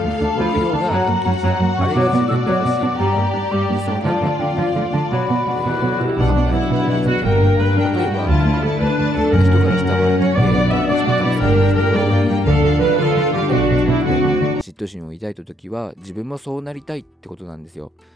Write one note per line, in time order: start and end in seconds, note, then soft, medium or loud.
0.00 0.90 A4 soft
0.00 0.19 F5 soft
0.00 0.91 F5 soft
0.04 0.11 D2 soft
0.04 0.11 A3 soft
0.21 0.28 D2 soft
0.21 0.28 D4 soft
0.21 0.39 A5 soft
0.38 0.46 D2 soft
0.38 0.55 F3 soft
0.38 0.73 B5 soft
0.55 0.63 D2 soft
0.55 0.62 A3 soft
0.73 0.80 D2 soft
0.73 0.80 D4 soft
0.73 0.91 A5 soft
0.89 0.97 F#2 soft
0.89 1.07 F#3 soft
0.89 2.99 F#4 soft
0.89 1.94 F#5 soft
0.89 1.24 A#5 medium
1.07 1.15 F#2 soft
1.07 1.14 A#3 soft
1.24 1.32 F#2 soft
1.24 1.32 C#4 soft
1.24 1.30 A#5 soft
1.42 1.49 F#2 soft
1.42 1.59 F#3 soft
1.42 1.76 A#5 medium
1.60 1.67 F#2 soft
1.60 1.68 A#3 soft
1.76 1.85 F#2 soft
1.76 1.85 C#4 soft
1.76 1.94 C#6 medium
1.94 2.02 B2 soft
1.94 2.11 F#3 soft
1.94 4.04 D5 soft
1.94 2.28 D6 medium
2.13 2.20 B2 soft
2.13 2.20 B3 soft
2.28 2.38 B2 soft
2.28 2.38 D4 soft
2.28 2.34 E6 soft
2.46 2.55 B2 soft
2.46 2.63 F#3 soft
2.46 2.98 D6 medium
2.64 2.72 B2 soft
2.64 2.71 B3 soft
2.82 2.89 B2 soft
2.82 2.89 D4 soft
2.98 3.07 G2 soft
2.98 3.16 G3 soft
2.98 4.04 G4 soft
2.98 3.33 A#5 medium
3.17 3.24 G2 soft
3.17 3.24 A#3 soft
3.33 3.42 G2 soft
3.33 3.41 D4 soft
3.33 3.53 A#5 soft
3.52 3.59 G2 soft
3.52 3.68 G3 soft
3.52 3.69 D6 soft
3.69 3.76 G2 soft
3.69 3.76 A#3 soft
3.87 3.94 G2 soft
3.87 3.94 D4 soft
4.04 4.11 D3 soft
4.04 4.21 F3 soft
4.04 5.09 F4 soft
4.04 5.97 D5 soft
4.04 4.41 A5 soft
4.21 4.28 D3 soft
4.21 4.29 A3 soft
4.39 4.47 D3 soft
4.39 4.46 D4 soft
4.39 4.58 G5 soft
4.57 4.65 D3 soft
4.57 4.74 F3 soft
4.57 4.95 F5 soft
4.75 4.82 D3 soft
4.75 4.82 A3 soft
4.92 5.00 D3 soft
4.92 5.00 D4 soft
4.92 5.11 A5 soft
5.11 5.19 B2 soft
5.11 5.28 F#3 soft
5.11 6.01 F#4 soft
5.11 5.99 B5 soft
5.29 5.36 B2 soft
5.29 5.36 B3 soft
5.47 5.54 B2 soft
5.47 5.54 D4 soft
5.64 5.72 B2 soft
5.64 5.81 E3 soft
5.64 5.98 F#4 soft
5.82 5.89 B2 soft
5.82 6.01 F#3 soft
6.00 6.07 B2 soft
6.00 6.18 G3 soft
6.00 6.18 E4 soft
6.17 6.35 B1 soft
6.17 6.25 B2 soft
6.17 7.26 B2 soft
6.17 7.20 F#3 soft
6.17 6.53 D4 soft
6.17 8.25 D4 soft
6.17 6.35 F#5 soft
6.35 6.43 B2 soft
6.35 7.41 D4 soft
6.35 6.53 F#5 soft
6.53 6.60 B2 soft
6.53 7.05 E4 soft
6.53 6.88 D5 soft
6.53 6.71 F#5 soft
6.71 6.78 B2 soft
6.71 7.20 B3 soft
6.71 7.06 F#4 soft
6.71 6.89 F#5 soft
6.88 6.95 B2 soft
6.88 7.59 D5 soft
6.88 7.06 F#5 soft
7.05 7.13 B2 soft
7.05 7.24 F#4 soft
7.05 7.24 F#5 soft
7.24 7.40 G1 soft
7.24 7.31 G2 soft
7.24 8.30 G2 soft
7.24 8.29 G3 soft
7.24 7.75 A#3 soft
7.24 7.58 A#4 medium
7.24 7.41 G5 soft
7.41 7.48 G2 soft
7.41 8.47 D4 soft
7.41 7.58 G5 soft
7.58 7.65 G2 soft
7.58 7.77 B4 medium
7.58 7.94 D5 soft
7.58 7.76 G5 soft
7.76 7.83 G2 soft
7.76 7.94 D4 soft
7.76 8.12 G4 soft
7.76 7.94 A#4 medium
7.76 7.93 G5 soft
7.93 8.00 G2 soft
7.93 8.12 F#4 soft
7.93 8.64 D5 soft
7.93 8.11 G5 soft
8.11 8.18 G2 soft
8.11 8.83 E4 soft
8.11 8.31 G4 soft
8.11 8.29 G5 soft
8.28 8.45 D2 soft
8.28 8.36 D2 soft
8.28 9.35 D3 soft
8.28 9.32 A3 soft
8.28 9.32 D4 soft
8.28 8.61 F4 soft
8.28 8.46 A5 soft
8.46 8.53 D2 soft
8.46 9.35 D4 soft
8.46 8.63 A5 soft
8.63 8.71 D2 soft
8.63 8.81 A4 soft
8.63 8.99 D5 soft
8.63 8.79 A5 soft
8.80 8.88 D2 soft
8.80 9.34 D4 soft
8.80 9.16 A4 soft
8.80 9.15 B4 soft
8.80 8.97 A5 soft
8.98 9.05 D2 soft
8.98 9.36 D5 soft
8.98 9.15 A5 soft
9.15 9.23 D2 soft
9.15 9.33 A4 soft
9.15 9.36 A4 soft
9.15 9.33 A5 soft
9.32 9.49 F#1 soft
9.32 9.81 F#2 soft
9.32 9.40 F#2 soft
9.32 10.39 F#2 soft
9.32 11.42 F#3 soft
9.32 9.83 C#4 soft
9.32 10.38 C#4 soft
9.32 9.67 A#4 medium
9.32 9.48 F#5 soft
9.49 9.58 F#2 soft
9.49 10.39 C#4 soft
9.49 9.66 F#5 soft
9.67 9.75 F#2 soft
9.67 9.85 A#4 medium
9.67 10.02 C#5 soft
9.67 9.84 F#5 soft
9.84 9.92 F#2 soft
9.84 10.36 C#4 soft
9.84 10.20 F#4 soft
9.84 10.20 A#4 medium
9.84 10.01 F#5 soft
10.02 10.09 F#2 soft
10.02 10.39 C#5 soft
10.02 10.19 F#5 soft
10.19 10.26 F#2 soft
10.19 11.23 F#4 soft
10.19 10.37 C#5 medium
10.19 10.36 F#5 soft
10.37 10.53 B1 soft
10.37 10.86 B2 soft
10.37 10.44 B2 soft
10.37 11.43 B2 soft
10.37 10.89 B3 soft
10.37 12.42 D4 soft
10.37 10.72 D5 medium
10.37 10.53 F#5 soft
10.54 10.61 B2 soft
10.54 11.59 D4 soft
10.54 10.70 F#5 soft
10.71 10.79 B2 soft
10.71 11.06 B4 soft
10.71 10.89 E5 medium
10.71 10.89 F#5 soft
10.89 10.96 B2 soft
10.89 11.06 D4 soft
10.89 11.40 D5 medium
10.89 11.76 D5 soft
10.89 11.06 F#5 soft
11.06 11.14 B2 soft
11.06 11.24 F#4 soft
11.06 11.43 B4 soft
11.06 11.23 F#5 soft
11.23 11.31 B2 soft
11.23 11.41 E4 soft
11.23 11.43 F#4 soft
11.23 11.41 F#5 soft
11.41 11.58 G1 soft
11.41 11.49 G2 soft
11.41 12.48 G2 soft
11.41 12.44 G3 soft
11.41 11.93 D4 soft
11.41 11.74 A#4 medium
11.41 11.56 G5 soft
11.57 11.66 G2 soft
11.57 12.62 D4 soft
11.57 11.74 G5 soft
11.75 11.83 G2 soft
11.75 11.93 A#4 medium
11.75 12.11 D5 soft
11.75 11.91 G5 soft
11.92 12.01 G2 soft
11.92 12.47 A#3 soft
11.92 12.29 G4 soft
11.92 12.11 D5 medium
11.92 12.09 G5 soft
12.10 12.18 G2 soft
12.10 12.79 D5 soft
12.10 12.27 G5 soft
12.28 12.36 G2 soft
12.28 12.48 G4 soft
12.28 12.45 G5 soft
12.46 12.62 D2 soft
12.46 12.53 D3 soft
12.46 13.53 D3 soft
12.46 13.36 F3 soft
12.46 14.03 D4 soft
12.46 12.99 D4 soft
12.46 12.78 A4 medium
12.46 12.63 F5 soft
12.63 12.70 D3 soft
12.63 13.68 D4 soft
12.63 12.79 F5 soft
12.80 12.87 D3 soft
12.80 12.98 B4 medium
12.80 13.14 D5 soft
12.80 12.96 F5 soft
12.98 13.05 D3 soft
12.98 13.33 F4 soft
12.98 13.51 F4 soft
12.98 13.34 A4 medium
12.98 13.15 F5 soft
13.16 13.23 D3 soft
13.16 13.87 D5 soft
13.16 13.33 F5 soft
13.34 13.42 D3 soft
13.34 13.53 F4 soft
13.34 13.51 G4 medium
13.34 13.52 F5 soft
13.51 13.68 B1 soft
13.51 14.07 B2 soft
13.51 13.59 B2 soft
13.51 14.05 F#3 soft
13.51 14.05 D4 soft
13.51 13.88 F#4 medium
13.51 13.70 D5 soft
13.69 13.78 B2 soft
13.69 14.40 D4 soft
13.69 13.87 D5 soft
13.87 13.95 B2 soft
13.87 14.06 E4 soft
13.87 14.61 F#4 soft
13.87 14.40 D5 soft
13.87 14.05 D5 soft
14.04 14.23 D2 soft
14.04 14.61 D3 soft
14.04 14.13 D3 soft
14.04 14.42 A3 soft
14.04 14.42 C4 soft
14.04 14.31 F#4 soft
14.04 14.59 F#4 soft
14.04 14.23 D5 soft
14.23 14.31 D3 soft
14.23 14.60 C4 soft
14.23 14.40 D5 soft
14.41 14.49 D3 soft
14.41 14.61 D4 soft
14.41 14.59 D5 soft
14.41 14.61 D5 soft